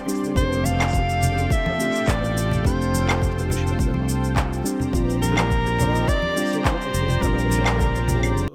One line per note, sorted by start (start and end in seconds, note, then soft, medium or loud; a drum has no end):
0.00 0.07 G3 medium
0.00 0.07 C4 medium
0.00 0.07 D4 medium
0.00 0.39 F4 medium
0.00 0.33 G4 medium
0.00 0.32 C5 medium
0.00 2.62 D5 medium
0.00 0.34 C6 medium
0.07 0.33 G3 medium
0.07 0.33 C4 medium
0.07 0.33 D4 medium
0.07 0.33 G4 medium
0.07 shaker medium
0.24 shaker soft
0.34 1.46 F1 medium
0.34 1.75 A3 medium
0.34 1.76 C4 medium
0.34 1.76 D4 medium
0.34 4.62 F4 medium
0.34 1.77 G4 medium
0.34 4.62 A4 medium
0.34 0.67 C5 medium
0.34 4.62 G5 medium
0.34 kick loud
0.34 shaker soft
0.53 shaker soft
0.65 1.54 F5 loud
0.65 high conga medium
0.65 shaker medium
0.80 clap medium
0.80 claves medium
0.80 shaker soft
0.93 kick loud
0.93 shaker soft
1.09 shaker soft
1.23 low conga medium
1.23 shaker medium
1.38 shaker soft
1.50 2.11 E5 loud
1.50 kick loud
1.50 shaker soft
1.66 high conga medium
1.78 1.94 A3 medium
1.78 1.95 C4 medium
1.78 1.95 D4 medium
1.78 1.95 G4 medium
1.78 shaker medium
1.95 shaker soft
2.08 2.60 A1 loud
2.08 2.66 D5 medium
2.08 kick medium
2.08 clap medium
2.08 shaker soft
2.24 shaker soft
2.37 shaker medium
2.51 low conga medium
2.51 shaker soft
2.63 3.74 F1 loud
2.63 4.61 A3 medium
2.63 4.61 C4 medium
2.63 4.62 D4 medium
2.63 4.62 G4 medium
2.63 4.63 C5 medium
2.63 3.48 C5 medium
2.63 kick medium
2.63 shaker soft
2.82 shaker soft
2.94 high conga medium
2.94 shaker medium
3.09 clap medium
3.09 claves medium
3.09 shaker soft
3.22 kick loud
3.22 shaker soft
3.38 shaker soft
3.50 low conga medium
3.50 shaker medium
3.67 shaker soft
3.79 4.60 C2 medium
3.79 kick loud
3.79 shaker soft
3.94 high conga medium
4.09 shaker medium
4.24 shaker soft
4.36 kick medium
4.36 clap medium
4.36 shaker soft
4.53 shaker soft
4.64 4.90 G3 medium
4.64 4.90 C4 medium
4.64 4.90 D4 medium
4.64 8.48 G4 medium
4.64 4.91 G4 medium
4.64 8.48 C5 medium
4.64 8.48 D5 medium
4.64 8.48 A#5 medium
4.64 shaker medium
4.80 low conga medium
4.80 shaker soft
4.91 6.03 A#1 medium
4.91 6.32 G3 medium
4.91 6.33 C4 medium
4.91 6.33 D4 medium
4.91 6.34 F4 medium
4.91 kick medium
4.91 shaker soft
5.10 shaker soft
5.22 6.09 A#4 loud
5.22 high conga medium
5.22 shaker medium
5.37 clap medium
5.37 claves medium
5.37 shaker soft
5.50 kick medium
5.50 shaker soft
5.66 shaker soft
5.79 low conga medium
5.79 shaker medium
5.95 shaker soft
6.08 6.59 D5 loud
6.08 kick medium
6.08 shaker soft
6.22 high conga medium
6.36 6.52 G3 medium
6.36 6.52 C4 medium
6.36 6.52 D4 medium
6.36 6.53 F4 medium
6.36 shaker medium
6.53 shaker soft
6.60 6.66 D5 medium
6.64 7.23 C5 loud
6.64 kick loud
6.64 clap medium
6.64 shaker soft
6.81 shaker soft
6.94 7.16 F1 medium
6.94 shaker medium
7.08 low conga medium
7.08 shaker soft
7.20 8.37 A#1 medium
7.20 8.48 G3 medium
7.20 8.48 C4 medium
7.20 8.48 D4 medium
7.20 8.48 F4 loud
7.20 8.36 A#4 medium
7.20 kick medium
7.20 shaker soft
7.39 shaker soft
7.50 high conga medium
7.50 shaker medium
7.66 clap medium
7.66 claves medium
7.66 shaker soft
7.79 kick loud
7.79 shaker soft
7.95 shaker soft
8.08 low conga loud
8.08 shaker medium
8.23 claves medium
8.23 shaker soft
8.37 8.48 F1 medium
8.37 shaker soft